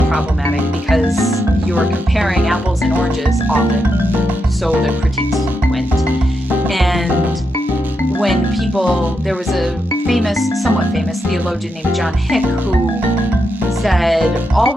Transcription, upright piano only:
0.00 0.20 C4 medium
0.00 0.20 D#4 medium
0.00 0.21 G4 medium
0.58 0.79 C4 medium
0.58 0.79 F4 medium
0.58 0.79 G#4 medium
1.17 1.38 C4 medium
1.17 1.39 F4 medium
1.17 1.39 G#4 medium
1.77 1.98 C4 medium
1.77 1.98 F4 medium
1.77 1.98 G4 medium
2.36 2.57 C4 medium
2.36 2.57 F4 medium
2.36 2.57 G#4 medium
2.96 3.16 D4 medium
2.96 3.17 F4 medium
2.96 3.17 A#4 medium
3.55 3.76 D4 medium
3.55 3.76 F4 medium
3.55 3.76 A#4 medium
4.14 4.34 D4 medium
4.14 4.35 F4 medium
4.14 4.35 A#4 medium
4.73 4.94 D4 medium
4.73 4.94 F4 medium
4.73 4.94 A#4 loud
5.33 5.53 C4 medium
5.33 5.53 D#4 medium
5.33 5.54 G4 medium
5.91 6.12 C4 medium
5.91 6.12 D#4 medium
5.91 6.12 G4 medium
6.50 6.71 C4 medium
6.50 6.71 D#4 medium
6.50 6.72 G4 medium
7.10 7.31 C4 medium
7.10 7.31 D#4 medium
7.10 7.31 G4 medium
7.10 7.24 F5 medium
7.25 7.38 G5 medium
7.69 7.90 C4 medium
7.69 7.90 D#4 medium
7.69 7.90 G4 medium
8.28 8.49 C4 medium
8.28 8.49 D#4 medium
8.28 8.49 F4 medium
8.87 9.08 C4 medium
8.87 9.08 D#4 medium
8.87 9.08 G4 medium
9.47 9.68 C4 medium
9.47 9.68 D#4 medium
9.47 9.68 G4 medium
9.47 9.75 G5 medium
10.06 10.27 C4 medium
10.06 10.27 F4 medium
10.06 10.27 G#4 medium
10.65 10.86 C4 medium
10.65 10.86 F4 medium
10.65 10.86 G#4 medium
11.24 11.45 C4 medium
11.24 11.46 F4 medium
11.24 11.46 G#4 medium
11.85 12.05 C4 medium
11.85 12.05 F4 medium
11.85 12.05 G4 medium
12.44 12.64 D4 medium
12.44 12.64 F4 medium
12.44 12.65 A#4 medium
13.02 13.23 D4 medium
13.02 13.23 F4 medium
13.02 13.23 A#4 medium
13.62 13.83 D4 medium
13.62 13.83 F4 medium
13.62 13.83 A#4 medium
14.21 14.42 D4 medium
14.21 14.42 F4 medium
14.21 14.42 C5 medium

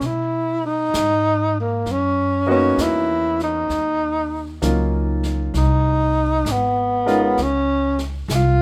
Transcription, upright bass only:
0.01 0.90 B2 medium
0.94 1.83 G#2 medium
1.86 2.75 F#2 medium
2.78 3.67 E2 medium
3.69 4.59 D#2 medium
4.62 5.51 C#2 medium
5.54 6.43 C2 medium
6.45 7.34 G#1 medium
7.38 8.27 C#2 medium
8.28 8.61 C2 loud

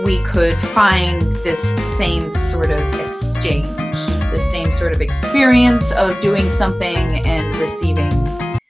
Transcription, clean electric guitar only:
0.07 0.24 F#4 medium
0.07 0.25 A#4 medium
0.07 0.25 C5 medium
0.35 muted clean electric guitar stroke soft
0.50 0.62 F#4 medium
0.50 0.63 A#4 soft
0.50 0.64 C5 medium
0.64 0.83 F#4 medium
0.64 0.84 A#4 medium
0.64 0.84 D#5 medium
0.93 muted clean electric guitar stroke soft
1.07 1.21 F#4 soft
1.07 1.21 A#4 medium
1.07 1.21 C5 medium
1.35 muted clean electric guitar stroke soft
1.49 1.63 F#4 medium
1.49 1.63 A#4 medium
1.49 1.62 C5 medium
1.64 1.77 F#4 soft
1.64 1.78 A#4 medium
1.64 1.78 C5 medium
1.78 2.04 F#4 medium
1.78 2.05 A#4 loud
1.78 2.05 C5 loud
2.06 muted clean electric guitar stroke soft
2.21 muted clean electric guitar stroke soft
2.35 2.53 F4 medium
2.35 2.54 G4 medium
2.35 2.54 C#5 medium
2.63 muted clean electric guitar stroke soft
2.78 2.91 F4 soft
2.78 2.92 G4 medium
2.78 2.93 C#5 medium
2.92 3.11 F4 medium
2.92 3.11 G4 medium
2.92 3.12 D#5 medium
3.21 muted clean electric guitar stroke soft
3.35 3.48 F4 soft
3.35 3.49 G4 medium
3.35 3.50 C#5 medium
3.50 muted clean electric guitar stroke soft
3.64 muted clean electric guitar stroke soft
3.78 3.93 F4 medium
3.78 3.92 G4 medium
3.78 3.92 D#5 medium
3.92 4.06 F4 medium
3.92 4.07 G4 medium
3.92 4.07 C#5 medium
4.07 muted clean electric guitar stroke soft
4.21 4.35 F4 medium
4.21 4.35 G4 medium
4.21 4.36 C#5 medium
4.36 muted clean electric guitar stroke soft
4.50 muted clean electric guitar stroke soft
4.64 4.85 F4 medium
4.64 4.85 G4 medium
4.64 4.86 C#5 medium
4.95 muted clean electric guitar stroke soft
5.08 5.21 F4 soft
5.08 5.23 G4 medium
5.08 5.23 C#5 medium
5.23 5.41 F4 medium
5.23 5.42 G4 medium
5.23 5.42 D#5 medium
5.52 muted clean electric guitar stroke soft
5.66 5.80 F4 medium
5.66 5.80 G4 medium
5.66 5.81 C#5 medium
5.95 muted clean electric guitar stroke soft
6.10 6.24 F4 medium
6.10 6.23 G4 medium
6.10 6.22 C#5 medium
6.24 6.37 F4 medium
6.24 6.38 G4 medium
6.24 6.38 C#5 medium
6.38 6.65 F4 medium
6.38 6.65 G4 medium
6.38 6.66 C#5 loud
6.67 muted clean electric guitar stroke soft
6.81 muted clean electric guitar stroke medium
6.95 7.14 D#4 medium
6.95 7.14 G#4 medium
6.95 7.15 C5 medium
7.24 muted clean electric guitar stroke soft
7.38 7.51 D#4 medium
7.38 7.52 G#4 medium
7.38 7.53 C5 medium
7.52 7.73 D#4 medium
7.52 7.73 G#4 medium
7.52 7.74 D#5 medium
7.82 muted clean electric guitar stroke soft
7.97 8.10 D#4 soft
7.97 8.10 G#4 soft
7.97 8.11 C5 medium
8.11 muted clean electric guitar stroke soft
8.26 muted clean electric guitar stroke medium
8.39 8.54 D#4 medium
8.39 8.54 G#4 medium
8.39 8.54 D#5 medium
8.54 8.58 G#4 medium
8.54 8.58 C5 medium

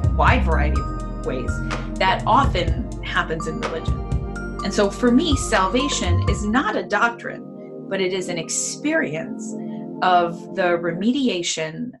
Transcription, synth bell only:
0.00 0.48 D#6 medium
0.52 0.75 G6 medium
0.75 1.44 D#6 loud
1.48 1.71 F6 medium
3.40 4.32 D6 medium
4.36 4.59 F6 medium
4.59 5.27 D6 medium
5.32 5.55 D#6 medium
5.56 5.79 D6 medium
5.80 6.25 C6 medium
6.27 6.50 D6 medium
7.23 8.16 D#6 medium
8.20 8.43 G6 medium
8.43 9.12 D#6 medium
9.16 9.39 F6 medium

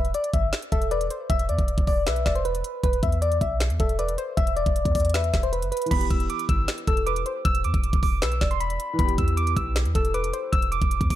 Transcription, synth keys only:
0.00 0.10 E5 medium
0.14 0.30 D5 medium
0.34 0.49 E5 medium
0.72 0.87 E5 medium
0.91 1.06 D5 medium
1.30 1.45 E5 loud
1.49 1.85 D5 medium
1.88 2.03 D5 medium
2.07 2.34 E5 medium
2.35 2.43 C5 medium
2.45 2.81 B4 medium
2.83 2.99 B4 medium
3.03 3.18 E5 medium
3.22 3.37 D5 medium
3.41 3.56 E5 medium
3.80 3.95 E5 medium
3.99 4.14 D5 medium
4.37 4.52 E5 loud
4.56 4.93 D5 medium
4.95 5.10 D5 medium
5.14 5.41 E5 medium
5.43 5.51 C5 medium
5.52 5.68 B4 medium
5.72 5.87 B4 medium
5.91 6.06 B5 loud
6.11 6.26 E6 medium
6.30 6.45 D6 medium
6.49 6.64 E6 medium
6.87 7.03 E6 medium
7.06 7.22 D6 medium
7.45 7.60 E6 loud
7.65 8.01 D6 medium
8.03 8.18 D6 medium
8.22 8.49 E6 medium
8.51 8.58 C6 medium
8.60 8.97 B5 medium
8.99 9.14 B5 loud
9.18 9.33 E6 medium
9.37 9.52 D6 medium
9.56 9.72 E6 medium
9.96 10.11 E6 medium
10.14 10.29 D6 medium
10.52 10.68 E6 loud
10.72 11.08 D6 medium
11.10 11.16 D6 medium

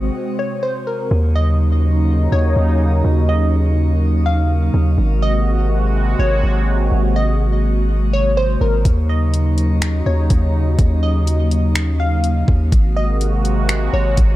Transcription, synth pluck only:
0.39 0.62 C#5 medium
0.63 0.86 C5 medium
0.87 1.10 A#4 medium
1.36 1.58 D#5 medium
2.32 3.01 C#5 medium
3.29 3.52 D#5 medium
4.26 4.94 F5 medium
5.22 5.45 D#5 medium
6.19 6.88 C#5 medium
7.16 7.39 D#5 medium
8.13 8.36 C#5 medium
8.37 8.60 C5 medium
8.61 8.84 A#4 medium
9.09 9.32 D#5 medium
10.06 10.75 C#5 medium
11.03 11.26 D#5 medium
12.00 12.68 F5 medium
12.97 13.20 D#5 medium
13.94 14.36 C#5 medium

